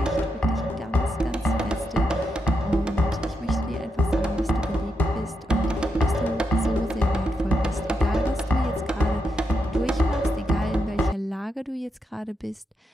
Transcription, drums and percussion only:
0.06 cowbell, djembe slap
0.18 djembe slap, djembe tone
0.43 bombo rim, bombo low, high conga, low conga
0.58 cowbell, djembe slap
0.70 djembe slap, djembe tone
0.83 bombo rim
0.94 bombo rim, bombo low, cowbell, djembe slap, low conga, djembe bass
1.09 bombo rim, djembe slap, high conga
1.20 djembe tone, high conga
1.34 djembe slap
1.45 bombo rim, bombo low, cowbell, high conga, low conga
1.59 djembe slap
1.71 cowbell, djembe slap, djembe tone, high conga
1.85 djembe slap, high conga
1.96 bombo rim, bombo low, djembe slap, djembe tone, djembe bass, low conga
2.10 bombo rim, cowbell, djembe slap, high conga
2.22 djembe slap, high conga
2.36 djembe slap, high conga
2.47 bombo rim, bombo low, djembe slap, high conga, low conga
2.61 bombo rim, cowbell
2.73 djembe tone
2.87 djembe slap, high conga
2.97 bombo rim, bombo low, cowbell, djembe slap, djembe bass, low conga
3.12 bombo rim, djembe slap
3.23 djembe slap, high conga
3.38 djembe slap
3.48 bombo rim, bombo low, cowbell, high conga, low conga
3.63 djembe slap
3.74 cowbell, djembe slap, djembe tone
3.88 high conga
3.99 bombo rim, bombo low, djembe bass, low conga
4.13 cowbell, djembe slap, djembe tone
4.24 djembe slap, high conga
4.38 djembe tone
4.49 bombo rim, bombo low, djembe slap, djembe tone, high conga, low conga
4.63 cowbell, djembe slap
4.74 djembe slap, djembe tone
4.89 bombo rim
5.00 bombo rim, bombo low, cowbell, djembe slap, djembe bass, low conga
5.14 bombo rim, high conga
5.26 high conga
5.39 djembe slap
5.50 bombo rim, bombo low, cowbell, djembe slap, high conga, low conga
5.64 djembe slap, djembe tone
5.70 djembe slap
5.75 cowbell, djembe slap, djembe tone
5.83 djembe slap
5.90 djembe slap, high conga
5.95 djembe tone
6.01 bombo rim, bombo low, djembe slap, djembe bass, low conga
6.15 cowbell, djembe slap
6.26 djembe slap, high conga
6.40 djembe slap
6.51 bombo rim, bombo low, high conga, djembe tone, low conga
6.65 cowbell, djembe tone
6.76 djembe slap, djembe tone
6.90 djembe slap
7.01 bombo rim, bombo low, cowbell, djembe slap, djembe bass, low conga
7.15 bombo rim, djembe slap, high conga
7.26 djembe tone, high conga
7.40 djembe slap, djembe tone
7.51 bombo rim, bombo low, cowbell, djembe tone, high conga, low conga
7.65 djembe slap
7.76 cowbell, djembe slap, high conga, djembe tone
7.90 djembe slap
8.01 bombo rim, bombo low, djembe tone, low conga, djembe bass
8.14 cowbell, djembe tone
8.26 djembe slap, djembe tone, high conga
8.39 djembe slap
8.51 bombo rim, bombo low, djembe slap, high conga, low conga
8.64 cowbell, djembe slap
8.76 djembe slap, djembe tone
8.89 bombo rim, djembe slap
9.00 bombo rim, bombo low, cowbell, djembe slap, djembe tone, low conga, djembe bass
9.14 bombo rim, djembe slap, high conga
9.25 djembe tone, high conga
9.38 djembe slap
9.50 bombo rim, bombo low, cowbell, djembe tone, high conga, low conga
9.64 djembe slap
9.74 cowbell, djembe slap, djembe tone, high conga
9.89 djembe slap, high conga
10.00 bombo rim, bombo low, djembe tone, low conga, djembe bass
10.13 cowbell
10.25 djembe slap, djembe tone
10.38 high conga
10.49 bombo rim, bombo low, djembe tone, high conga, low conga
10.62 cowbell, djembe slap
10.74 djembe tone, high conga
10.98 bombo rim, bombo low, cowbell, djembe slap, high conga, djembe tone, low conga, djembe bass

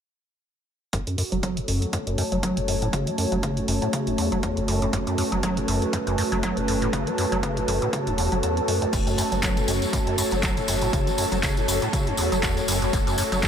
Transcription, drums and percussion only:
0.93 kick, closed hi-hat
1.07 closed hi-hat
1.18 open hi-hat
1.32 closed hi-hat
1.43 kick, closed hi-hat
1.57 closed hi-hat
1.68 open hi-hat
1.82 closed hi-hat
1.93 kick, closed hi-hat
2.07 closed hi-hat
2.18 open hi-hat
2.32 closed hi-hat
2.43 kick, closed hi-hat
2.57 closed hi-hat
2.68 open hi-hat
2.82 closed hi-hat
2.93 kick, closed hi-hat
3.07 closed hi-hat
3.18 open hi-hat
3.32 closed hi-hat
3.43 kick, closed hi-hat
3.57 closed hi-hat
3.68 open hi-hat
3.82 closed hi-hat
3.93 kick, closed hi-hat
4.07 closed hi-hat
4.18 open hi-hat
4.32 closed hi-hat
4.43 kick, closed hi-hat
4.57 closed hi-hat
4.68 open hi-hat
4.82 closed hi-hat
4.93 kick, closed hi-hat
5.07 closed hi-hat
5.18 open hi-hat
5.32 closed hi-hat
5.43 kick, closed hi-hat
5.57 closed hi-hat
5.68 open hi-hat
5.82 closed hi-hat
5.93 kick, closed hi-hat
6.07 closed hi-hat
6.18 open hi-hat
6.32 closed hi-hat
6.43 kick, closed hi-hat
6.57 closed hi-hat
6.68 open hi-hat
6.82 closed hi-hat
6.93 kick, closed hi-hat
7.07 closed hi-hat
7.18 open hi-hat
7.32 closed hi-hat
7.43 kick, closed hi-hat
7.57 closed hi-hat
7.68 open hi-hat
7.82 closed hi-hat
7.93 kick, closed hi-hat
8.07 closed hi-hat
8.18 open hi-hat
8.32 closed hi-hat
8.43 closed hi-hat
8.57 closed hi-hat
8.68 open hi-hat
8.82 closed hi-hat
8.93 kick, closed hi-hat, crash, tambourine
9.07 closed hi-hat, tambourine
9.18 open hi-hat, tambourine
9.32 closed hi-hat, tambourine
9.43 kick, clap, closed hi-hat, tambourine
9.57 closed hi-hat, tambourine
9.68 open hi-hat, tambourine
9.82 closed hi-hat, tambourine
9.93 kick, closed hi-hat, tambourine
10.07 closed hi-hat
10.18 open hi-hat, tambourine
10.31 closed hi-hat, tambourine
10.43 kick, clap, closed hi-hat, tambourine
10.57 closed hi-hat, tambourine
10.68 open hi-hat, tambourine
10.81 closed hi-hat, tambourine
10.93 kick, closed hi-hat, tambourine
11.07 closed hi-hat, tambourine
11.18 open hi-hat, tambourine
11.32 closed hi-hat, tambourine
11.43 kick, clap, closed hi-hat, tambourine
11.57 closed hi-hat, tambourine
11.68 open hi-hat, tambourine
11.82 closed hi-hat, tambourine
11.93 kick, closed hi-hat, tambourine
12.07 closed hi-hat
12.17 open hi-hat, tambourine
12.32 closed hi-hat, tambourine
12.43 kick, clap, closed hi-hat, tambourine
12.57 closed hi-hat, tambourine
12.68 open hi-hat, tambourine
12.82 closed hi-hat, tambourine
12.93 kick, closed hi-hat, tambourine
13.07 closed hi-hat, tambourine
13.18 open hi-hat, tambourine
13.32 closed hi-hat, tambourine
13.43 kick, clap, closed hi-hat, tambourine

